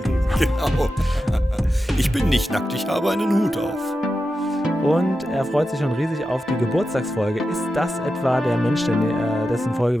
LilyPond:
<<
  \new Staff \with { instrumentName = "Analog synth pad" } { \time 4/4 \key g \mixolydian \tempo 4 = 98 << { r1 | <d' g''>2.~ <d' g''>8 <e' a''>8~ | <e' a''>1 | <f a''>1 | } \\ { r1 | b'2.~ b'8 c''8~ | c''1~ | c''1 | } >> }
  \new Staff \with { instrumentName = "Analog synth lead" } { \time 4/4 \key g \mixolydian c''2. r4 | e'2 d'2 | c'8 a4 r2 r8 | e'4. d'2 c'8 | }
  \new Staff \with { instrumentName = "Analog polysynth" } { \time 4/4 \key g \mixolydian <c' e' g'>4. r2 <c' e' a'>8 | <g b d' g'>4. r4 <g b d' g'>4 <e a c' e'>8~ | <e a c' e'>4 r4. <e a c' e'>4 r8 | <f a c' a'>4. r4 <f a c' f'>4 r8 | }
  \new Staff \with { instrumentName = "FM bass" } { \clef bass \time 4/4 \key g \mixolydian e,,4 e,,8 e,,8 e,,8 e,,8 g,,8 f,,8 | r1 | r1 | r1 | }
  \new DrumStaff \with { instrumentName = "Drums" } \drummode { \time 4/4 <hh bd>8 <hh bd>8 <hh sn>8 hh8 <hh bd>8 <hh bd>8 <hh sn>16 toml16 hh8 | r4 r4 r4 r4 | r4 r4 r4 r4 | r4 r4 r4 r4 | }
>>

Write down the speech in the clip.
geben. Genau. Ich bin nicht nackt, ich habe einen Hut auf. Und er freut sich schon riesig auf die Geburtstagsfolge. Ist das etwa der Mensch, der, dessen Folge